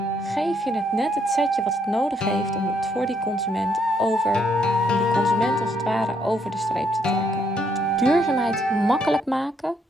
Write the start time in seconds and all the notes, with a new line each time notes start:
Already playing: G3 G5
0.49 G#5
0.75 G5
1.02 G#5
1.27 G5
2.21 G3 G5
3.49 A5
4.34 A#2 A#5
4.63 G3
4.89 A#3
5.14 D4
5.42 G4
6.43 A#5
6.50 A5
7.04 G3 F#5
7.20 G5
7.57 D4
8.05 G4
8.53 A4
9.01 D5